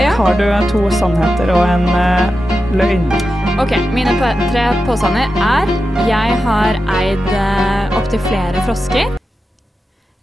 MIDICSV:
0, 0, Header, 1, 5, 480
1, 0, Start_track
1, 0, Tempo, 634921
1, 923, Time_signature, 6, 3, 24, 8
1, 5234, Tempo, 660793
1, 6869, End_track
2, 0, Start_track
2, 0, Title_t, "Violin section"
2, 0, Program_c, 0, 48
2, 195, Note_on_c, 0, 65, 50
2, 255, Note_off_c, 0, 65, 0
2, 452, Note_on_c, 0, 65, 58
2, 513, Note_off_c, 0, 65, 0
2, 697, Note_on_c, 0, 65, 50
2, 757, Note_off_c, 0, 65, 0
2, 942, Note_on_c, 0, 65, 48
2, 1003, Note_off_c, 0, 65, 0
2, 1167, Note_on_c, 0, 65, 56
2, 1228, Note_off_c, 0, 65, 0
2, 1413, Note_on_c, 0, 65, 56
2, 1473, Note_off_c, 0, 65, 0
2, 1644, Note_on_c, 0, 65, 60
2, 1705, Note_off_c, 0, 65, 0
2, 1888, Note_on_c, 0, 65, 56
2, 1948, Note_off_c, 0, 65, 0
2, 2131, Note_on_c, 0, 65, 52
2, 2192, Note_off_c, 0, 65, 0
2, 2364, Note_on_c, 0, 65, 57
2, 2424, Note_off_c, 0, 65, 0
2, 2612, Note_on_c, 0, 65, 59
2, 2672, Note_off_c, 0, 65, 0
2, 2845, Note_on_c, 0, 65, 59
2, 2906, Note_off_c, 0, 65, 0
2, 3097, Note_on_c, 0, 65, 60
2, 3157, Note_off_c, 0, 65, 0
2, 3327, Note_on_c, 0, 65, 54
2, 3388, Note_off_c, 0, 65, 0
2, 3567, Note_on_c, 0, 65, 52
2, 3627, Note_off_c, 0, 65, 0
2, 3811, Note_on_c, 0, 65, 56
2, 3871, Note_off_c, 0, 65, 0
2, 4053, Note_on_c, 0, 65, 58
2, 4114, Note_off_c, 0, 65, 0
2, 4289, Note_on_c, 0, 65, 50
2, 4350, Note_off_c, 0, 65, 0
2, 4524, Note_on_c, 0, 65, 51
2, 4584, Note_off_c, 0, 65, 0
2, 4761, Note_on_c, 0, 65, 51
2, 4822, Note_off_c, 0, 65, 0
2, 5012, Note_on_c, 0, 65, 50
2, 5072, Note_off_c, 0, 65, 0
2, 5243, Note_on_c, 0, 66, 50
2, 5301, Note_off_c, 0, 66, 0
2, 5484, Note_on_c, 0, 66, 54
2, 5542, Note_off_c, 0, 66, 0
2, 5709, Note_on_c, 0, 66, 44
2, 5767, Note_off_c, 0, 66, 0
2, 5953, Note_on_c, 0, 66, 51
2, 6011, Note_off_c, 0, 66, 0
2, 6191, Note_on_c, 0, 66, 45
2, 6249, Note_off_c, 0, 66, 0
2, 6423, Note_on_c, 0, 66, 45
2, 6481, Note_off_c, 0, 66, 0
2, 6662, Note_on_c, 0, 66, 42
2, 6720, Note_off_c, 0, 66, 0
2, 6869, End_track
3, 0, Start_track
3, 0, Title_t, "Upright piano"
3, 0, Program_c, 1, 0
3, 0, Control_c, 1, 64, 127
3, 0, Note_on_c, 1, 46, 59
3, 0, Note_on_c, 1, 56, 45
3, 0, Note_on_c, 1, 61, 48
3, 0, Note_on_c, 1, 73, 82
3, 107, Note_off_c, 1, 56, 0
3, 167, Note_off_c, 1, 73, 0
3, 192, Note_on_c, 1, 75, 91
3, 203, Note_on_c, 1, 63, 42
3, 347, Note_off_c, 1, 61, 0
3, 443, Note_off_c, 1, 63, 0
3, 445, Note_on_c, 1, 61, 39
3, 673, Note_on_c, 1, 65, 52
3, 830, Note_off_c, 1, 61, 0
3, 891, Note_off_c, 1, 75, 0
3, 899, Note_off_c, 1, 46, 0
3, 921, Note_on_c, 1, 46, 65
3, 928, Note_on_c, 1, 77, 82
3, 938, Control_c, 1, 64, 0
3, 1064, Note_off_c, 1, 65, 0
3, 1078, Control_c, 1, 64, 127
3, 1153, Note_on_c, 1, 56, 52
3, 1395, Note_on_c, 1, 61, 56
3, 1544, Note_off_c, 1, 56, 0
3, 1619, Note_off_c, 1, 77, 0
3, 1644, Note_on_c, 1, 63, 42
3, 1785, Note_off_c, 1, 61, 0
3, 1880, Note_on_c, 1, 61, 44
3, 1885, Note_off_c, 1, 63, 0
3, 2120, Note_on_c, 1, 65, 56
3, 2264, Note_off_c, 1, 61, 0
3, 2330, Note_off_c, 1, 46, 0
3, 2347, Note_on_c, 1, 79, 88
3, 2348, Note_on_c, 1, 44, 64
3, 2359, Note_off_c, 1, 65, 0
3, 2374, Control_c, 1, 64, 0
3, 2509, Control_c, 1, 64, 127
3, 2589, Note_on_c, 1, 55, 50
3, 2826, Note_on_c, 1, 60, 55
3, 2974, Note_off_c, 1, 55, 0
3, 3037, Note_off_c, 1, 79, 0
3, 3063, Note_on_c, 1, 80, 83
3, 3066, Note_on_c, 1, 61, 43
3, 3213, Note_off_c, 1, 60, 0
3, 3309, Note_off_c, 1, 61, 0
3, 3315, Note_on_c, 1, 60, 44
3, 3557, Note_on_c, 1, 65, 53
3, 3698, Note_off_c, 1, 60, 0
3, 3757, Note_off_c, 1, 44, 0
3, 3758, Note_off_c, 1, 80, 0
3, 3783, Note_on_c, 1, 84, 82
3, 3805, Note_on_c, 1, 44, 63
3, 3808, Control_c, 1, 64, 0
3, 3918, Control_c, 1, 64, 127
3, 3941, Note_off_c, 1, 65, 0
3, 4046, Note_on_c, 1, 55, 50
3, 4269, Note_on_c, 1, 60, 50
3, 4424, Note_off_c, 1, 55, 0
3, 4478, Note_off_c, 1, 84, 0
3, 4501, Note_on_c, 1, 77, 78
3, 4505, Note_on_c, 1, 61, 44
3, 4654, Note_off_c, 1, 60, 0
3, 4748, Note_off_c, 1, 61, 0
3, 4754, Note_on_c, 1, 60, 43
3, 4995, Note_on_c, 1, 65, 41
3, 5137, Note_off_c, 1, 60, 0
3, 5197, Note_off_c, 1, 77, 0
3, 5209, Note_off_c, 1, 44, 0
3, 5223, Note_on_c, 1, 70, 73
3, 5236, Note_off_c, 1, 65, 0
3, 5240, Note_on_c, 1, 42, 54
3, 5249, Control_c, 1, 64, 0
3, 5381, Control_c, 1, 64, 127
3, 5480, Note_on_c, 1, 54, 44
3, 5715, Note_on_c, 1, 61, 42
3, 5855, Note_off_c, 1, 54, 0
3, 5911, Note_off_c, 1, 70, 0
3, 5947, Note_on_c, 1, 72, 68
3, 5959, Note_on_c, 1, 63, 38
3, 6092, Note_off_c, 1, 61, 0
3, 6191, Note_off_c, 1, 63, 0
3, 6193, Note_on_c, 1, 61, 32
3, 6434, Note_on_c, 1, 66, 38
3, 6576, Note_off_c, 1, 61, 0
3, 6642, Note_off_c, 1, 72, 0
3, 6644, Note_off_c, 1, 42, 0
3, 6677, Note_on_c, 1, 42, 46
3, 6677, Note_on_c, 1, 70, 54
3, 6684, Control_c, 1, 64, 0
3, 6793, Control_c, 1, 64, 127
3, 6822, Note_off_c, 1, 66, 0
3, 6869, Note_off_c, 1, 42, 0
3, 6869, Note_off_c, 1, 70, 0
3, 6869, End_track
4, 0, Start_track
4, 0, Title_t, "Viola"
4, 0, Program_c, 2, 41
4, 198, Note_on_c, 2, 56, 58
4, 258, Note_off_c, 2, 56, 0
4, 440, Note_on_c, 2, 56, 54
4, 501, Note_off_c, 2, 56, 0
4, 684, Note_on_c, 2, 56, 50
4, 745, Note_off_c, 2, 56, 0
4, 926, Note_on_c, 2, 56, 54
4, 986, Note_off_c, 2, 56, 0
4, 1167, Note_on_c, 2, 56, 50
4, 1227, Note_off_c, 2, 56, 0
4, 1413, Note_on_c, 2, 56, 44
4, 1474, Note_off_c, 2, 56, 0
4, 1652, Note_on_c, 2, 56, 58
4, 1713, Note_off_c, 2, 56, 0
4, 1890, Note_on_c, 2, 56, 58
4, 1950, Note_off_c, 2, 56, 0
4, 2126, Note_on_c, 2, 56, 61
4, 2187, Note_off_c, 2, 56, 0
4, 2364, Note_on_c, 2, 55, 59
4, 2425, Note_off_c, 2, 55, 0
4, 2600, Note_on_c, 2, 55, 47
4, 2660, Note_off_c, 2, 55, 0
4, 2834, Note_on_c, 2, 55, 49
4, 2894, Note_off_c, 2, 55, 0
4, 3073, Note_on_c, 2, 55, 60
4, 3134, Note_off_c, 2, 55, 0
4, 3308, Note_on_c, 2, 55, 49
4, 3369, Note_off_c, 2, 55, 0
4, 3554, Note_on_c, 2, 55, 55
4, 3615, Note_off_c, 2, 55, 0
4, 3803, Note_on_c, 2, 55, 55
4, 3864, Note_off_c, 2, 55, 0
4, 4043, Note_on_c, 2, 55, 43
4, 4104, Note_off_c, 2, 55, 0
4, 4282, Note_on_c, 2, 55, 50
4, 4343, Note_off_c, 2, 55, 0
4, 4519, Note_on_c, 2, 55, 56
4, 4579, Note_off_c, 2, 55, 0
4, 4756, Note_on_c, 2, 55, 49
4, 4817, Note_off_c, 2, 55, 0
4, 4990, Note_on_c, 2, 55, 51
4, 5051, Note_off_c, 2, 55, 0
4, 5237, Note_on_c, 2, 54, 55
4, 5295, Note_off_c, 2, 54, 0
4, 5473, Note_on_c, 2, 54, 42
4, 5531, Note_off_c, 2, 54, 0
4, 5717, Note_on_c, 2, 54, 43
4, 5775, Note_off_c, 2, 54, 0
4, 5947, Note_on_c, 2, 54, 52
4, 6005, Note_off_c, 2, 54, 0
4, 6190, Note_on_c, 2, 54, 44
4, 6248, Note_off_c, 2, 54, 0
4, 6430, Note_on_c, 2, 54, 46
4, 6489, Note_off_c, 2, 54, 0
4, 6671, Note_on_c, 2, 54, 41
4, 6729, Note_off_c, 2, 54, 0
4, 6869, End_track
5, 0, Start_track
5, 0, Title_t, "Sub bass"
5, 0, Program_c, 3, 38
5, 0, Note_on_c, 3, 34, 55
5, 2360, Note_on_c, 3, 32, 55
5, 2371, Note_off_c, 3, 34, 0
5, 5227, Note_on_c, 3, 30, 59
5, 5239, Note_off_c, 3, 32, 0
5, 6869, Note_off_c, 3, 30, 0
5, 6869, End_track
0, 0, End_of_file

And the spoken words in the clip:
Ja. Har du to sannheter og en uh, løgn? Ok, Mine på tre påstander er jeg har eid uh, opptil flere frosker.